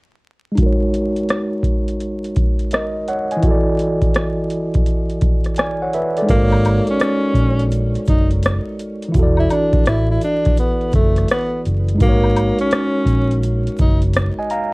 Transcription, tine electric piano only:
0.52 G#3 D#4
0.59 F#4 A#4
0.66 C#5
2.73 A#4 D#5
3.08 C#5 F#5
3.32 D#5 G#5
3.37 E3 E4
3.44 F#4 A4
3.51 D5
5.58 D5 G#5
5.82 C#5 F#5
5.94 B4 E5
6.17 A4 D5
6.22 G#3 D#4
6.29 F#4
6.36 C5
6.43 C#5
9.09 E3 E4
9.16 F#4 A4
9.23 D5
11.94 G#3 D#4
12.02 F#4 A#4
12.09 C#5
14.39 D#5 G#5
14.51 F5 A#5

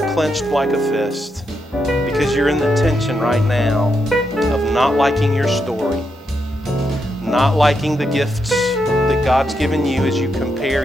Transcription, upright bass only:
Already playing: G#1
0.36 B1
1.35 F2
1.48 E2
1.84 C#2
1.97 B1
2.09 A1
2.22 B1
2.59 A1
2.95 F#1
3.31 G#1
3.69 A1
4.06 B1
4.43 D2
4.80 E2
5.16 G#2
5.53 F#2
5.78 muted upright bass stroke
5.90 E2
6.27 D2
6.64 C#2
7.01 B1
7.38 G#1
7.75 F#1
8.12 A1
8.48 B1
8.85 C#2
9.22 D#2
9.59 F2
9.96 G2
10.33 D#2
10.57 muted upright bass stroke
10.70 D2

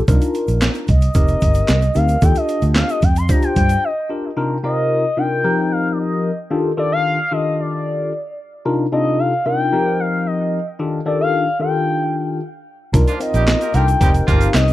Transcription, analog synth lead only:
0.90 D#5
1.96 F5
2.24 G5
2.37 D#5
2.77 F5
2.90 D#5
3.03 G5
3.17 C6
3.31 A#5
3.44 G5
3.57 G5
3.84 D#5
4.65 D#5
5.18 G5
5.72 F5
5.92 D5
5.99 D#5
6.79 D5
6.92 F5
7.33 D#5
7.60 D5
8.93 D#5
9.19 F5
9.46 G5
10.00 F5
10.26 D#5
11.07 D5
11.21 F5
11.61 G5
13.22 D#5
13.74 G5
14.27 F5
14.54 D#5

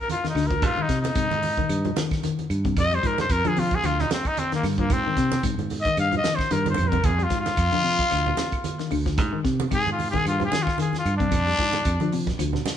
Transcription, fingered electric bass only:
0.35 D2
0.63 G#2
0.89 C3
1.15 G#2
1.31 G#2
1.69 G2
2.50 G2
2.77 F2
3.04 G#2
3.30 F2
3.45 F3
3.83 D2
4.63 G2
4.90 G#2
5.17 C3
5.44 G#2
5.58 G#2
5.97 G2
6.51 G2
6.78 F2
7.04 F2
7.31 G#2
7.57 F2
7.74 F3
8.12 D2
8.92 D2
9.18 G#2
9.45 C3
9.72 G#2
9.87 G#2
10.26 G2
11.05 G2
11.32 F2
11.59 G#2
11.85 F2
12.01 F3
12.39 D2

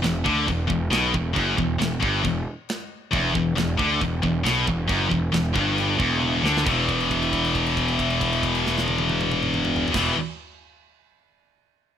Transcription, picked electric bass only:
0.03 E1
0.26 D2
0.48 E1
0.70 E1
0.90 B1
1.15 E1
1.36 F#1
1.58 E1
1.79 E1
2.03 G1
2.25 E1
3.13 E1
3.35 E1
3.57 E1
3.79 D2
4.01 E1
4.23 E1
4.44 B1
4.68 E1
4.89 F#1
5.12 E1
5.33 E1
5.56 G1
5.99 E1
6.43 D2
6.67 E1
9.94 E1

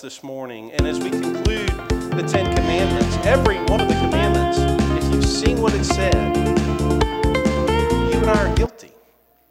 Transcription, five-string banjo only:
0.79 F4
1.01 G4
1.12 A4
1.23 G4
1.34 E4
1.57 F4
1.68 G4
1.79 F4
1.90 A4
2.12 G4
2.23 G4
2.34 F4
2.45 A4
2.56 F4
2.79 G4
2.90 A4
3.01 G4
3.12 E4
3.34 F4
3.45 G4
3.57 F4
3.68 A4
3.90 G4
4.01 G4
4.12 F4
4.24 G#4
4.34 F4
4.57 G4
4.68 G#4
4.79 G4
4.90 D#4
5.12 F4
5.23 G4
5.35 F4
5.46 G#4
5.68 G4
5.79 G4
5.90 F4
6.01 G#4
6.12 F4
6.35 G4
6.46 A4
6.57 G4
6.68 E4
6.90 F4
7.01 G4
7.12 F4
7.23 A4
7.46 G4
7.57 G4
7.68 F4
7.79 A4
7.90 F4
8.12 G4
8.23 A4
8.34 G4
8.45 E4

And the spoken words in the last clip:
this morning. And as we conclude the Ten Commandments, every one of the commandments, if you've seen what it said, you and I are guilty.